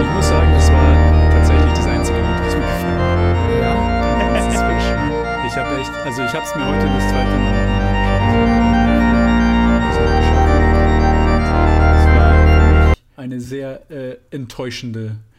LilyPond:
<<
  \new Staff \with { instrumentName = "Pipe organ" } { \time 3/4 \key bes \major \tempo 4 = 111 << { bes''8 r2 r8 | bes''8 r4. a''8 r8 | bes''16 r2 r8. | bes''16 r2 r8. |
bes''16 r2 r8. | bes''16 r2 r8. | bes''16 r2 r8. | r8 a''16 r2 r16 | } \\ { \tuplet 3/2 { r8 d''8 bes'8 bes''8 bes'8 d''8 ees''8 d''8 bes'8 } | \tuplet 3/2 { r8 d''8 bes'8 bes''8 bes'8 d''8 r8 c''8 a'8 } | r16 bes'16 f''16 bes''16 f''16 d''16 bes''16 d''16 bes''16 f''16 bes''16 d''16 | r16 bes'16 f''16 bes''16 f''16 d''16 bes''16 d''16 bes''16 f''16 bes''16 d''16 |
r16 bes'16 g''16 bes''16 g''16 d''16 bes''16 d''16 bes''16 g''16 bes''16 d''16 | r16 bes'16 g''16 bes''16 g''16 d''16 bes''16 d''16 bes''16 g''16 bes''16 d''16 | r16 bes'16 g''16 bes''16 g''16 d''16 bes''16 d''16 bes''16 g''16 bes''16 d''16 | f''16 f'16 r16 f''16 a''16 c''16 f''16 c''16 f''16 a''16 f''16 c''16 | } >> }
  \new Staff \with { instrumentName = "Pipe organ" } { \clef bass \time 3/4 \key bes \major << { \tuplet 3/2 { ees,8 d'8 r8 bes,8 d'8 bes,8 r8 bes,8 d'8 } | \tuplet 3/2 { f,8 d'8 r8 f8 d'8 f8 f,8 c'8 r8 } | bes,4~ bes,16 d'16 r4. | d16 r4 d'16 r4. |
g,4~ g,16 d'16 r4. | bes,4~ bes,16 d'16 r4. | ees,4~ ees,16 d'16 r4. | ees,4~ ees,16 c'16 r4. | } \\ { ees,,2. | f,,2 f,,4 | bes,,2. | d,16 r2 r8. |
g,,2. | bes,,2. | ees,,2. | ees,,2. | } >> }
>>